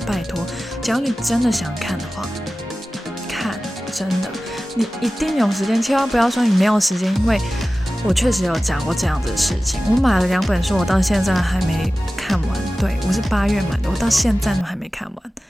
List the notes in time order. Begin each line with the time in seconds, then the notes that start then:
Already playing: C#3 A#3 F4 A#4 C#5, riser
0.00 A#1 A#2 A#3 C4 C#4 F4 G#4 G#5, closed hi-hat, shaker
0.13 C#5, snare, closed hi-hat, shaker
0.24 closed hi-hat, shaker
0.36 A#1 A#3 C4 C#4 F4 A#4 A#5, open hi-hat
0.47 A#2 A#3 C4 C#4 F4, closed hi-hat, shaker
0.59 C5, snare, closed hi-hat, shaker
0.71 A#1 A#3 C4 C#4 F4 C5 C6, closed hi-hat, shaker
0.82 A#2 A#3 C4 C#4 F4, cross-stick, open hi-hat
0.95 closed hi-hat, shaker
1.06 snare, closed hi-hat, shaker
1.17 A#1 A#2 A#3 C4 C#4 F4 A#4 C5 A#5, cross-stick, closed hi-hat, shaker
1.30 open hi-hat
1.42 closed hi-hat, shaker
1.53 F1 D#3 G#3 C4 D#4 F4 G#4 F5 G#5, snare, closed hi-hat, shaker
1.65 closed hi-hat, shaker
1.77 D#5, open hi-hat
1.88 F1 G#3 C4 D#4 F4 G#4 G#5, closed hi-hat, shaker
2.00 D#5, snare, closed hi-hat, shaker
2.12 closed hi-hat, shaker
2.23 F1 G#3 C4 D#4 F4 G#4 G#5, open hi-hat
2.35 G#3 C4 D#4 F4, closed hi-hat, shaker
2.47 C5, snare, closed hi-hat, shaker
2.59 F1 G#3 C4 D#4 F4 A#4 A#5, closed hi-hat, shaker
2.70 G#3 C4 D#4 F4, cross-stick, open hi-hat
2.82 closed hi-hat, shaker
2.94 snare, closed hi-hat, shaker
3.05 F2 G#3 C4 D#4 F4 G#4 G#5, cross-stick, closed hi-hat, shaker
3.17 open hi-hat
3.29 closed hi-hat, shaker
3.40 F#1 C#3 G#3 A#3 C#4 F#4 G#4 D#5 G#5, snare, closed hi-hat, shaker
3.52 closed hi-hat, shaker
3.64 C#5, snare, open hi-hat
3.75 F#1 G#3 A#3 C#4 F#4 G#4 G#5, closed hi-hat, shaker
3.88 C#5, snare, closed hi-hat, shaker
3.99 closed hi-hat, shaker
4.11 F#1 G#3 A#3 C#4 F#4 G#4 G#5, snare, open hi-hat
4.22 G#3 A#3 C#4 F#4, closed hi-hat, shaker
4.34 A#4, snare, closed hi-hat, shaker
4.46 F#1 G#3 A#3 C#4 F#4 A#4 A#5, closed hi-hat, shaker
4.57 G#3 A#3 C#4 F#4, snare, open hi-hat
4.70 closed hi-hat, shaker
4.81 snare, closed hi-hat, shaker
4.92 F#2 G#3 A#3 C#4 F#4 G#4 G#5, closed hi-hat, shaker
5.05 snare, open hi-hat
5.17 closed hi-hat, shaker
5.28 C#2 C#3 D#3 G#3 C#4 D#4 F4 G#4 F5 G#5, snare, closed hi-hat, shaker
5.40 snare, closed hi-hat, shaker
5.52 D#5, snare, open hi-hat
5.63 C#2 C#3 G#3 C#4 D#4 F4 G#4 G#5, snare, closed hi-hat, shaker
5.75 D#5, snare, closed hi-hat, shaker
5.87 snare, closed hi-hat, shaker
5.98 C#2 G#3 C#4 D#4 F4 G#4 G#5, snare, open hi-hat
6.10 C#3 G#3 C#4 D#4 F4, snare, closed hi-hat, shaker
6.22 C#5, snare, closed hi-hat, swell, shaker
6.28 snare
6.34 C#2 G#3 C#4 D#4 F4 A#4 A#5, snare, closed hi-hat, shaker
6.40 snare
6.45 snare, open hi-hat
6.51 snare
6.57 snare, closed hi-hat, shaker
6.63 snare
6.92 snare
7.04 snare
7.16 A#1 C#3 A#3 C4 C#4 F4 A#4 C5 A#5, kick, closed hi-hat, crash, impact, shaker
7.27 closed hi-hat, shaker
7.39 open hi-hat, shaker
7.51 A#1 A#3 C4 C#4 F4 G#4 G#5, closed hi-hat, shaker
7.62 kick, clap, closed hi-hat, shaker
7.74 closed hi-hat, shaker
7.86 A#1 A#3 C4 C#4 F4 A#4 A#5, open hi-hat, shaker
7.98 closed hi-hat, shaker
8.09 kick, closed hi-hat, shaker
8.21 A#1 A#3 C4 C#4 F4 C5 C6, closed hi-hat, shaker
8.33 cross-stick, open hi-hat, shaker
8.45 cross-stick, closed hi-hat, shaker
8.56 kick, clap, closed hi-hat, shaker
8.68 A#1 A#3 C4 C#4 F4 A#4 A#5, cross-stick, closed hi-hat, shaker
8.80 open hi-hat, shaker
8.91 closed hi-hat, shaker
9.03 F1 D#3 G#3 C4 D#4 F4 G#4 G#5, kick, closed hi-hat, shaker
9.15 closed hi-hat, shaker
9.27 open hi-hat, shaker
9.38 F1 G#3 C4 D#4 F4 G#4 G#5, closed hi-hat, shaker
9.50 kick, clap, closed hi-hat, shaker
9.62 closed hi-hat, shaker
9.74 F1 G#3 C4 D#4 F4 G#4 G#5, open hi-hat, shaker
9.85 closed hi-hat, shaker
9.97 kick, closed hi-hat, shaker
10.09 F1 G#3 C4 D#4 F4 A#4 A#5, closed hi-hat, shaker
10.20 cross-stick, open hi-hat, shaker
10.32 cross-stick, closed hi-hat, shaker
10.44 kick, clap, closed hi-hat, shaker
10.56 F1 G#3 C4 D#4 F4 G#4 G#5, cross-stick, closed hi-hat, shaker
10.67 open hi-hat, shaker
10.79 closed hi-hat, shaker
10.91 F#1 C#3 G#3 A#3 C#4 F#4 G#4 G#5, kick, closed hi-hat, shaker
11.02 closed hi-hat, shaker
11.14 open hi-hat, shaker
11.26 F#1 G#3 A#3 C#4 F#4 G#4 G#5, closed hi-hat, shaker
11.37 kick, clap, closed hi-hat, shaker
11.49 closed hi-hat, shaker
11.61 F#1 G#3 A#3 C#4 F#4 G#4 G#5, open hi-hat, shaker
11.73 closed hi-hat, shaker
11.84 kick, closed hi-hat, shaker
11.96 F#1 G#3 A#3 C#4 F#4 A#4 A#5, closed hi-hat, shaker
12.08 cross-stick, open hi-hat, shaker
12.20 cross-stick, closed hi-hat, shaker
12.31 kick, clap, closed hi-hat, shaker
12.43 F#2 G#3 A#3 C#4 F#4 G#4 G#5, cross-stick, closed hi-hat, shaker
12.55 open hi-hat, shaker
12.66 closed hi-hat, shaker
12.78 C#2 D#3 G#3 C#4 D#4 F4 G#4 G#5, kick, closed hi-hat, shaker
12.90 closed hi-hat, shaker
13.02 open hi-hat, shaker
13.13 C#2 G#3 C#4 D#4 F4 G#4 G#5, closed hi-hat, shaker
13.25 kick, clap, closed hi-hat, shaker
13.37 closed hi-hat, shaker
13.48 C#2 G#3 C#4 D#4 F4 G#4 G#5, open hi-hat, shaker
13.60 closed hi-hat, shaker
13.72 kick, closed hi-hat, shaker
13.84 C#2 G#3 C#4 D#4 F4 A#4 A#5, closed hi-hat, shaker
13.95 cross-stick, open hi-hat, shaker
14.07 C#2 G#3 C#4 D#4 F4 C#5 C#6, cross-stick, closed hi-hat, shaker
14.19 kick, clap, closed hi-hat, shaker
14.31 cross-stick, closed hi-hat, shaker
14.42 C#2 G#3 C#4 D#4 F4 G#4 G#5, open hi-hat, shaker
14.54 closed hi-hat, shaker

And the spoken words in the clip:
拜托，假如你真的想看的话，看，真的，你一定有时间，千万不要说你没有时间，因为我确实有讲过这样子的事情。我买了两本书，我到现在还没。看完，对，我是八月买的，我到现在都还没看完，